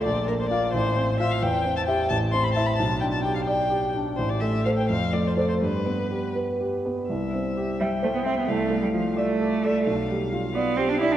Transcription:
X:1
M:6/8
L:1/16
Q:3/8=87
K:F
V:1 name="Violin"
d2 B c d2 c4 e f | [K:C] g3 a g2 a2 c' b a b | a2 g a g f g4 z2 | c d e2 f g f2 d c d c |
B6 z6 | e6 g6 | f6 e2 d2 e2 | f12 |]
V:2 name="Grand piano"
B,,,2 B,2 [Ff]2 A,,,2 C2 [Ff]2 | [K:C] E,,2 C2 [Ge]2 A,,,2 C2 [Ee]2 | B,,,2 D2 G2 d2 G2 D2 | A,,,2 A,2 [Ac]2 F,,2 A,2 [Ac]2 |
G,,2 B,2 G2 B2 G2 B,2 | C,,2 C2 G2 e2 c2 e2 | C,,2 A,2 F2 d2 A2 d2 | B,,,2 G,2 F2 d2 G2 d2 |]
V:3 name="Cello"
z12 | [K:C] z12 | z12 | z12 |
z12 | z6 G,2 A, B, C B, | A,3 G, F,2 A,6 | z6 B,2 C D E D |]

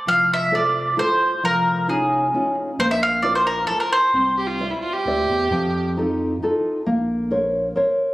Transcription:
X:1
M:3/4
L:1/16
Q:"Swing" 1/4=133
K:F
V:1 name="Mandolin"
f2 e2 d4 c4 | B4 _A6 z2 | c e f2 d c B2 A B c2- | c2 z8 z2 |
z12 | z12 |]
V:2 name="Nylon-string guitar"
F,4 [FAc]4 [FAc]4 | F,4 [_D_EF]4 [DEF]4 | B,4 [FBc]4 [FBc]4 | C4 [cde]4 [cde]4 |
F,4 [_EFA]4 [EFA]4 | B,4 [Bc_d]4 [Bcd]4 |]
V:3 name="Violin"
z12 | z12 | z12 | z2 G F2 E F G4- G- |
G3 z8 z | z12 |]
V:4 name="Sub bass" clef=bass
F,,,12 | F,,,12 | B,,,12 | C,,8 D,,2 E,,2 |
F,,12 | B,,,12 |]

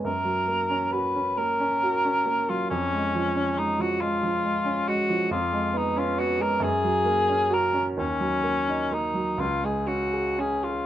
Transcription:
X:1
M:6/8
L:1/16
Q:3/8=45
K:F#
V:1 name="Cor anglais"
A4 B2 A4- A E | C4 D F E4 F2 | E2 D E F A G4 A2 | C4 D2 E G F2 G E |]
V:2 name="Grand piano"
F,, F, A, C F C A, C F C A, F, | E,, G, E, C G, E, G, E, G, C G, E, | E,, G, B, C B, G, F,, F, A, C F C | D,, F, A, D A, F, C,, G, C G C G |]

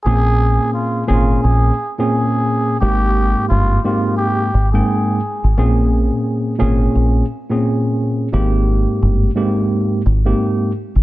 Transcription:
X:1
M:4/4
L:1/16
Q:"Swing 16ths" 1/4=87
K:Bbdor
V:1 name="Muted trumpet"
A4 F2 F2 A3 A4- A | G4 F2 F2 G3 A4- A | z16 | z16 |]
V:2 name="Tine electric piano"
[B,,B,CDA]6 [B,,B,CDA]4 z [B,,B,CDA]4- [B,,B,CDA] | [A,,A,B,CG]6 [A,,A,B,CG]4 z [A,,A,B,Cg]3 z2 | [B,,B,CDA]6 [B,,B,CDA]4 z [B,,B,CDA]4- [B,,B,CDA] | [A,,A,B,CG]6 [A,,A,B,CG]4 z [A,,A,B,CG]3 z2 |]
V:3 name="Fingered electric bass" clef=bass
B,,,4 z2 A,,,2 B,,,2 z6 | A,,,4 G,,,2 z4 A,,,2 z3 A,,, | B,,,4 z2 A,,,2 B,,,2 z6 | A,,,4 G,,,2 z4 A,,,2 z3 A,,, |]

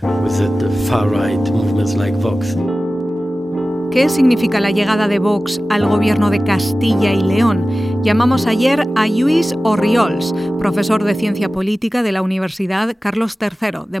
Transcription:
X:1
M:4/4
L:1/16
Q:"Swing 16ths" 1/4=83
K:Gm
V:1 name="Tine electric piano"
[G,,B,CDFA]4- [G,,B,CDFA] z [G,,A,B,CDFc]6 z2 [F,CEG_A=A]2- | [F,CEG_A=A]2 z [F,CEGA]2 z [F,CEGA]6 z4 | [G,,B,CDFA]4- [G,,B,CDFA] z [G,,B,CDFGA]6 z2 [F,CEG_A=A]2- | [F,CEG_A=A]2 z [F,CEGA]2 z [F,CEGA]6 z4 |]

